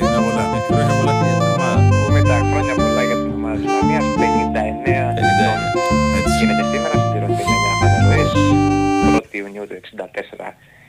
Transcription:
0.00 0.54 D2 medium
0.00 0.14 D3 medium
0.00 0.68 F4 medium
0.00 0.21 D5 loud
0.18 0.66 A3 medium
0.18 0.38 C5 medium
0.37 0.56 A4 medium
0.54 0.70 C5 medium
0.69 1.51 A1 medium
0.69 1.18 A2 medium
0.69 1.02 F4 medium
0.69 0.88 D5 medium
0.89 1.05 C5 medium
1.03 1.71 F4 medium
1.07 1.24 A4 medium
1.21 1.55 E3 medium
1.21 1.39 C5 medium
1.40 1.56 D5 medium
1.56 1.74 F3 medium
1.56 1.77 C5 medium
1.72 2.01 G1 loud
1.72 2.22 G2 medium
1.72 1.90 G4 medium
1.91 2.11 C5 medium
2.08 2.62 G1 medium
2.08 3.12 D4 medium
2.08 2.24 D5 medium
2.25 2.74 D3 medium
2.25 2.44 C5 medium
2.43 2.63 G4 medium
2.62 2.78 C5 medium
2.77 3.58 D2 medium
2.77 3.26 G2 medium
2.77 3.63 G4 medium
2.77 3.29 D5 loud
3.12 6.62 D4 medium
3.29 3.78 D3 medium
3.64 3.80 G4 medium
3.64 3.84 G4 loud
3.82 4.09 D2 medium
3.82 4.31 D3 medium
3.82 3.99 A4 medium
3.99 4.16 C5 medium
4.16 4.70 D2 medium
4.16 4.87 F4 medium
4.16 4.44 A4 medium
4.35 4.83 A3 medium
4.87 5.67 A1 medium
4.87 5.35 A2 medium
4.87 5.21 F4 medium
5.23 5.73 F4 medium
5.23 5.59 G5 loud
5.39 5.87 A3 medium
5.58 5.73 F5 medium
5.74 5.89 F4 medium
5.74 6.28 C5 medium
5.90 6.17 D2 loud
5.90 6.39 D3 medium
6.25 6.79 D2 medium
6.25 6.92 F4 medium
6.25 6.63 F5 medium
6.42 6.90 A3 medium
6.62 7.11 D5 medium
6.93 7.34 A1 medium
6.93 7.42 A2 medium
6.93 7.28 F4 medium
7.29 7.81 F4 medium
7.46 7.77 A1 medium
7.46 7.96 A3 medium
7.46 7.85 C6 loud
7.81 7.96 G1 medium
7.81 7.97 F4 medium
7.81 8.03 G5 medium
7.97 8.24 G1 medium
7.97 8.47 G2 medium
8.02 8.17 F5 medium
8.17 8.33 D5 medium
8.32 8.86 G1 medium
8.32 9.03 D4 medium
8.32 8.54 C5 loud
8.51 8.99 D3 medium
8.51 8.68 G4 medium
8.69 9.19 G4 loud
9.02 9.19 D2 loud
9.02 9.19 G2 medium
9.02 9.19 D4 medium

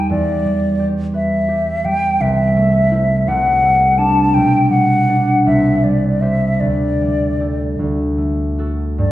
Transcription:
0.00 0.14 D#2 soft
0.00 0.44 G3 soft
0.00 0.13 D#4 soft
0.00 0.78 G4 soft
0.00 0.10 G5 medium
0.10 2.24 E2 soft
0.10 0.87 D5 medium
0.45 1.84 G3 soft
0.79 1.47 G4 soft
1.14 2.24 B4 soft
1.14 1.86 E5 medium
1.48 2.24 G4 soft
1.85 2.24 G3 soft
1.85 2.23 G5 medium
2.20 3.27 C2 soft
2.20 3.30 E5 medium
2.56 3.61 A3 soft
2.91 3.30 E4 soft
2.91 4.37 C5 soft
3.28 4.37 C2 soft
3.28 4.00 F#5 medium
3.62 4.37 A3 soft
3.98 5.07 D4 soft
3.98 5.08 D5 soft
3.98 4.36 A5 medium
4.34 5.49 B1 soft
4.34 4.70 G5 medium
4.70 5.83 G3 soft
4.70 5.45 F#5 medium
5.08 5.49 D4 soft
5.08 5.50 D5 soft
5.46 6.64 C2 soft
5.46 5.85 E5 medium
5.84 6.99 G3 soft
5.84 6.23 D5 soft
6.21 7.39 G4 soft
6.21 6.64 C5 soft
6.21 6.62 E5 medium
6.60 7.78 D2 soft
6.60 7.78 D5 medium
7.01 7.82 G3 soft
7.40 7.82 G4 soft
7.40 8.58 A4 soft
7.79 9.01 D2 soft
8.18 9.01 A3 soft
8.58 9.01 F#4 soft
8.58 9.01 A4 soft
8.98 9.11 G2 soft
8.98 9.11 D5 medium

